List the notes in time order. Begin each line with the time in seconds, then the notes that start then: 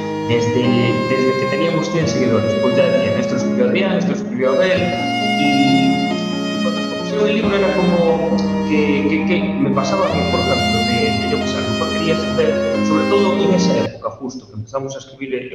Already playing: G#2 D#3 A#4
0.00 D#3
0.64 G3 D#4 G4 C5
1.35 G3
2.00 A#2 G#3 C#5
2.72 F3
3.40 G#3 C#4 F4
4.43 C#5
4.76 A#2 G#3 F5
5.00 C#4
5.21 G#3
5.44 C#4
5.67 F3
5.88 C#4
6.10 F3 D#5
6.32 C#4
6.54 G#3
6.77 C#4
6.99 F3
7.09 C#5
7.21 C#4
7.41 C2 D#3 C5
7.65 D#4
7.87 G3
8.07 D#4 A#4
8.31 G2
8.53 D#4
8.75 G2
8.98 D#4
9.20 G3
9.41 D#4
9.64 G2
9.75 C5
9.87 D#4
10.10 F2 G#3 F5
10.32 F4
10.55 G#3
10.77 F4
10.99 C3
11.21 F4
11.41 C3 D#5
11.65 F4
11.88 G#3
12.09 F4
12.30 C3
12.43 C#5
12.52 F4
12.73 G#2 C4 C5
12.95 G4
13.18 G#3
13.38 G4 A#4
13.59 D#3
13.81 G4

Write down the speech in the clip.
desde, desde que teníamos 100 seguidores, pues ya decían, esto lo escribió Adrián, esto lo escribió Abel, y y cuando se pusieron el libro era como que, que, que, me pasaba a mí, por ejemplo, de, de yo que sé, a lo mejor querías hacer, sobre todo en esa época justo que empezamos a escribir, eh,